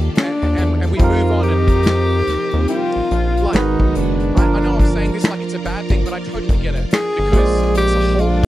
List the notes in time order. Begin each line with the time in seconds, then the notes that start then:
Already playing: D#3 A#3 D4 F4 G4 A4 D5
0.00 closed hi-hat
0.15 D4, finger snap, snare, closed hi-hat
0.42 D#2, closed hi-hat
0.58 E2, closed hi-hat
0.83 snare, closed hi-hat
0.97 F2 F3 C4 D#4 E4 A#4, kick, closed hi-hat
1.01 D#4 F4 G4 A#4
1.25 closed hi-hat
1.42 D#3 D#4 G4, closed hi-hat
1.68 kick, closed hi-hat
1.83 snare, closed hi-hat
1.87 finger snap
2.10 closed hi-hat
2.27 D#2, snare, closed hi-hat
2.51 D#2, closed hi-hat
2.68 G3 F4 G4, closed hi-hat
2.96 A#1
3.11 A#1 F3 F4, closed hi-hat
3.37 closed hi-hat
3.53 G#1 D#3 G#3 B3 D#4 F#4 A#4 B4, finger snap, snare, closed hi-hat
3.80 B1, kick
3.95 F#1 D4, closed hi-hat
4.20 closed hi-hat
4.36 G1 F3 D4 F4 A#4 D5, kick, closed hi-hat
4.42 A#4
4.62 closed hi-hat
4.80 kick, closed hi-hat
5.05 closed hi-hat
5.21 snare, closed hi-hat
5.25 finger snap
5.48 closed hi-hat
5.65 G1, closed hi-hat
5.89 G1, kick, closed hi-hat
6.06 closed hi-hat
6.31 F1, closed hi-hat
6.49 F1, kick, closed hi-hat
6.76 closed hi-hat
6.91 G#4, finger snap, snare, closed hi-hat
7.19 G1
7.32 A#1 F3 G#3 A#3 F4, kick, closed hi-hat
7.36 C5 D5
7.58 snare, closed hi-hat
7.75 G4, closed hi-hat
8.00 closed hi-hat
8.18 D3 D4 F4, closed hi-hat